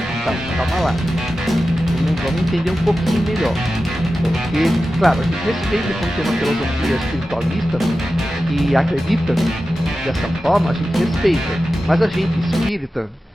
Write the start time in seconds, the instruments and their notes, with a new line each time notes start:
0.00 distorted electric guitar E2
0.09 picked electric bass A#1, distorted electric guitar A#2, high tom
0.28 picked electric bass C2, distorted electric guitar C3, mid tom
0.49 picked electric bass E1, distorted electric guitar E2, floor tom
0.68 picked electric bass E1, distorted electric guitar E2, kick, crash
0.78 picked electric bass E1, distorted electric guitar E2, kick
0.88 distorted electric guitar E2, kick
0.98 picked electric bass E1, distorted electric guitar E2, kick
1.07 picked electric bass E1, distorted electric guitar E2, kick, crash
1.18 picked electric bass B1, distorted electric guitar B2, kick
1.28 picked electric bass E1, distorted electric guitar E2, kick
1.37 picked electric bass E1, distorted electric guitar E2, kick
1.47 picked electric bass E1, distorted electric guitar E2, snare, crash
1.57 picked electric bass E1, distorted electric guitar E2, kick
1.68 picked electric bass E1, distorted electric guitar E2, kick
1.77 picked electric bass E1, distorted electric guitar E2, kick
1.88 picked electric bass E1, distorted electric guitar E2, kick, crash
1.97 picked electric bass E1, distorted electric guitar E2, kick
2.08 picked electric bass E1, distorted electric guitar E2, kick
2.17 picked electric bass F1, distorted electric guitar F2, kick
2.27 picked electric bass E1, distorted electric guitar E2, kick, crash
2.37 picked electric bass E1, distorted electric guitar E2, kick
2.47 picked electric bass E1, distorted electric guitar E2, kick
2.55 muted picked electric bass stroke, muted distorted electric guitar stroke
2.67 picked electric bass E1, distorted electric guitar E2, kick, crash
2.77 picked electric bass E1, distorted electric guitar E2, kick
2.87 picked electric bass E1, distorted electric guitar E2, kick
2.97 picked electric bass E1, distorted electric guitar E2, kick
3.06 picked electric bass E1, distorted electric guitar E2, snare, crash
3.17 picked electric bass E1, distorted electric guitar E2, kick
3.26 picked electric bass E1, distorted electric guitar E2, kick
3.36 picked electric bass E1, distorted electric guitar E2, kick
3.45 picked electric bass E1, distorted electric guitar E2, kick, crash
3.55 picked electric bass B1, distorted electric guitar B2, kick
3.65 picked electric bass A1, distorted electric guitar A2, kick
3.75 picked electric bass E1, distorted electric guitar E2, kick
3.85 picked electric bass E1, distorted electric guitar E2, kick, crash
3.94 picked electric bass E1, distorted electric guitar E2, kick
4.05 picked electric bass E1, distorted electric guitar E2, kick
4.14 picked electric bass E1, distorted electric guitar E2, kick
4.25 picked electric bass E1, distorted electric guitar E2, kick, crash
4.34 picked electric bass B1, distorted electric guitar B2, kick
4.44 picked electric bass E1, distorted electric guitar E2, kick
4.53 picked electric bass E1, distorted electric guitar E2, kick
4.63 picked electric bass E1, distorted electric guitar E2, snare, crash
4.74 picked electric bass E1, distorted electric guitar E2, kick
4.83 picked electric bass E1, distorted electric guitar E2, kick
4.94 picked electric bass E1, distorted electric guitar E2, kick
5.03 picked electric bass E1, distorted electric guitar E2, kick, crash
5.13 picked electric bass E1, distorted electric guitar E2, kick
5.22 picked electric bass E1, distorted electric guitar E2, kick
5.32 picked electric bass F1, distorted electric guitar F2
5.42 picked electric bass F1, distorted electric guitar F2, high tom
5.62 picked electric bass G1, distorted electric guitar G2, kick
5.71 picked electric bass E1, distorted electric guitar E2
5.81 picked electric bass G1, distorted electric guitar G2, mid tom
6.01 picked electric bass F1, distorted electric guitar F2, kick
6.22 picked electric bass G1, distorted electric guitar G2, snare
6.31 picked electric bass E1, distorted electric guitar E2
6.41 picked electric bass A#1, distorted electric guitar A#2, snare
6.62 picked electric bass C2, distorted electric guitar C3, floor tom
6.81 picked electric bass E1, distorted electric guitar E2, snare
7.01 picked electric bass E1, distorted electric guitar E2, kick, china
7.12 picked electric bass E1, distorted electric guitar E2
7.21 muted picked electric bass stroke, muted distorted electric guitar stroke
7.30 picked electric bass E1, distorted electric guitar E2
7.40 picked electric bass E1, distorted electric guitar E2, china
7.49 picked electric bass E1, distorted electric guitar E2
7.59 picked electric bass E1, distorted electric guitar E2
7.69 picked electric bass E1, distorted electric guitar E2
7.79 picked electric bass E1, distorted electric guitar E2, snare, china
7.88 picked electric bass E1, distorted electric guitar E2
8.00 picked electric bass F1, distorted electric guitar F2, kick
8.09 picked electric bass E1, distorted electric guitar E2
8.19 picked electric bass C2, distorted electric guitar C3, kick, china
8.28 picked electric bass E1, distorted electric guitar E2
8.38 picked electric bass E1, distorted electric guitar E2
8.48 picked electric bass E1, distorted electric guitar E2
8.58 picked electric bass E1, distorted electric guitar E2, kick, china
8.67 picked electric bass E1, distorted electric guitar E2
8.77 picked electric bass E1, distorted electric guitar E2
8.87 muted distorted electric guitar stroke
8.96 picked electric bass E1, distorted electric guitar E2, china
9.06 picked electric bass E1, distorted electric guitar E2
9.16 picked electric bass E1, distorted electric guitar E2
9.26 picked electric bass E1, distorted electric guitar E2
9.36 picked electric bass E1, distorted electric guitar E2, snare, china
9.46 picked electric bass A1, distorted electric guitar A2, kick
9.56 picked electric bass E1, distorted electric guitar E2
9.66 picked electric bass E1, distorted electric guitar E2
9.76 picked electric bass E1, distorted electric guitar E2, china
9.86 picked electric bass D2, distorted electric guitar D3, kick
9.96 picked electric bass C2, distorted electric guitar C3
10.05 picked electric bass E1, distorted electric guitar E2
10.14 picked electric bass E1, distorted electric guitar E2, kick, china
10.25 picked electric bass E1, distorted electric guitar E2
10.35 muted distorted electric guitar stroke, muted picked electric bass stroke
10.44 picked electric bass E1, distorted electric guitar E2
10.55 picked electric bass E1, distorted electric guitar E2, china
10.64 picked electric bass E1, distorted electric guitar E2
10.74 picked electric bass E1, distorted electric guitar E2
10.83 picked electric bass E1, distorted electric guitar E2
10.94 picked electric bass E1, distorted electric guitar E2, snare, china
11.04 picked electric bass E1, distorted electric guitar E2
11.13 picked electric bass F1, distorted electric guitar F2, kick
11.23 picked electric bass E1, distorted electric guitar E2
11.32 picked electric bass C2, distorted electric guitar C3, kick, china
11.43 picked electric bass E1, distorted electric guitar E2
11.53 picked electric bass E1, distorted electric guitar E2
11.64 picked electric bass E1, distorted electric guitar E2
11.73 picked electric bass E1, distorted electric guitar E2, kick, china
11.83 picked electric bass E1, distorted electric guitar E2
11.94 picked electric bass E1, distorted electric guitar E2
12.02 muted distorted electric guitar stroke, muted picked electric bass stroke
12.12 picked electric bass E1, distorted electric guitar E2, china
12.22 picked electric bass E1, distorted electric guitar E2
12.32 picked electric bass E1, distorted electric guitar E2
12.41 picked electric bass E1, distorted electric guitar E2
12.52 picked electric bass E1, distorted electric guitar E2, snare, china
12.61 picked electric bass A1, distorted electric guitar A2, kick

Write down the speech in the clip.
calma, calma lá. Vamos, vamos entender um pouquinho melhor. Porque, claro, a gente respeita quando tem uma filosofia espiritualista que acredita dessa forma, a gente respeita. Mas a gente espírita,